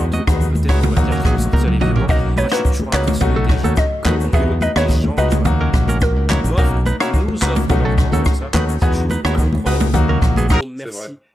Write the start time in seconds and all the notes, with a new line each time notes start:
Already playing: E2
0.13 F#4 D#5, high conga, shaker
0.27 D#2 G#3 B3 D#4 F#4, kick, cross-stick, shaker
0.40 low conga, shaker
0.55 high conga, shaker
0.68 C#2 G#3 B3 D#4 E4 F#4 C#5, kick, cross-stick, open hi-hat, shaker
0.83 mid tom, high conga, shaker
0.96 D#2 F#3 A#3 D#4 F#4, kick, hi-hat pedal, mid tom, low conga, shaker
1.11 C#4 A#4, shaker
1.25 A#1 B3 G#4, kick, cross-stick, shaker
1.39 high conga, shaker
1.53 C#2 D#4 A#4, kick, high tom, high conga
1.68 mid tom
1.81 A#1 F#3 A#3 D#4 F#4 D#5, mid tom, high conga, low conga
1.96 C#4 A#4, floor tom
2.09 B1 A#3 C#4 D#4 F#4 A#4 D#5, kick, shaker
2.37 D#4 B4 C#5, high conga, shaker
2.51 A#3 C#4 D#4 E4 F#4 B4 C#5, cross-stick, shaker
2.65 kick, low conga, shaker
2.80 high conga
2.93 C#2 A#3 C#4 D#4 F#4 B4 C#5, cross-stick, clap, shaker
3.07 mid tom, high conga, shaker
3.21 B1 A3 C#4 D#4 F#4, kick, mid tom, low conga, shaker
3.36 C#4 A4
3.49 kick, cross-stick, shaker
3.63 D#2 A3 C#4 D#4 F#4 A4, high conga, shaker
3.76 D#5, kick, cross-stick, shaker
4.05 D#2 A3 C#4 D#4 F#4 B4, clap, high conga, low conga, shaker
4.20 shaker
4.33 E2 G#3 B3 D#4 F#4 G#4 E5, kick, shaker
4.61 D#4 B4 D#5, high conga, shaker
4.76 D#2 G#3 B3 D#4 E4 F#4 C#5, cross-stick, shaker
4.89 kick, low conga, shaker
5.04 high conga
5.17 C#2 G#3 B3 D#4 F#4 B4 D#5, shaker
5.31 mid tom, high conga, shaker
5.45 D#2 F#3 A#3 D#4 F#4, kick, mid tom, low conga, shaker
5.61 C#4 A#4
5.73 A#1, kick, cross-stick, shaker
5.88 C#4 A#4, high conga, shaker
6.01 A#4, kick, cross-stick, shaker
6.16 C#2
6.29 F#3 A#3 D#4 E4 F#4 C#5, cross-stick, clap, high conga, low conga, shaker
6.44 A#1, shaker
6.57 B1 A#3 C#4 D#4 F#4 A#4, kick, shaker
6.86 D#4 B4, high conga, shaker
7.00 A#3 C#4 D#4 E4 F#4 C#5, cross-stick, shaker
7.13 kick, low conga, shaker
7.28 high conga
7.42 C#2 A#3 C#4 D#4 F#4 B4, cross-stick, clap, shaker
7.56 mid tom, high conga, shaker
7.70 B1 A3 C#4 D#4 F#4, kick, mid tom, low conga, shaker
7.85 C#4 A4
7.98 kick, cross-stick, shaker
8.12 D#2 A3 C#4 D#4 F#4 A4, high conga, shaker
8.25 kick, cross-stick, shaker
8.54 D#2 A3 C#4 D#4 F#4 B4, clap, high conga, low conga, shaker
8.69 shaker
8.82 E2 G#3 B3 D#4 F#4 G#4, kick, shaker
9.10 D#4 B4, high conga, shaker
9.24 D#2 G#3 B3 D#4 E4 F#4 C#5, cross-stick, shaker
9.38 kick, low conga, shaker
9.53 high conga
9.66 C#2 G#3 B3 D#4 F#4 B4, open hi-hat, shaker
9.80 mid tom, high conga, shaker
9.94 D#2 F#3 A#3 D#4 F#4, kick, hi-hat pedal, mid tom, low conga, shaker
10.09 C#4 A#4
10.22 A#1, kick, cross-stick, shaker
10.36 B3 G#4, high conga, shaker
10.49 F#3 D#4 A#4, kick, cross-stick, shaker